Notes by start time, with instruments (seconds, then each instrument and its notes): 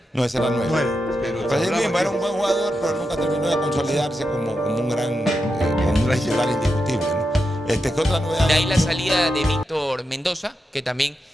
0.36 grand piano A#1 A#2 F4 G4 A#4 D5
0.72 grand piano F4 G4 A#4 C5
1.07 grand piano F4 G4 A#4 C5
1.42 grand piano F4 G4 A#4 D5
1.77 grand piano F4 G4 A#4 C5
2.11 grand piano F4 G4 A#4 D5
2.47 grand piano F4 G4 A#4 D5
2.81 grand piano F4 G4 A#4 D5
3.17 grand piano G1 G2 D4 G4 A#4 D5
3.51 grand piano D4 G4 A#4 D5
3.86 grand piano D4 G4 A#4 D5
4.21 grand piano D4 G4 A#4 C5
4.56 grand piano D4 G4 A#4 D5
4.91 grand piano D4 G4 A#4 D5
5.25 grand piano D4 G4 A#4 D5 F5, snare
5.43 high tom
5.50 grand piano G5
5.60 grand piano D2 D3 D4 F4 A4 C5, mid tom
5.73 grand piano A#5
5.78 floor tom
5.96 kick, closed hi-hat
6.30 grand piano D4 F4 A4 C5, closed hi-hat
6.65 grand piano D4 F4 A4 D5, kick, closed hi-hat
7.00 grand piano D4 F4 A4 D5, closed hi-hat
7.34 grand piano D4 F4 A4 D5, kick, closed hi-hat
7.70 grand piano F4 D5, closed hi-hat
7.88 grand piano A4 F5
8.05 grand piano G5, kick, closed hi-hat
8.23 grand piano C5 A5
8.39 grand piano C2 C3 C4 D#4 G4 C5, kick, closed hi-hat
8.75 closed hi-hat
9.08 grand piano C4 D#4 G4 C5, closed hi-hat
9.43 grand piano C4 D#4 G4 A4, kick, closed hi-hat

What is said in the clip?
No, ese era nueve. Nueve. Pero Pues él mismo era un buen jugador, pero nunca terminó de consolidarse como, como un gran, eh, como un titular indiscutible. ¿no? Este, ¿Qué otra novedad? De ahí la salida de Víctor Mendoza, que también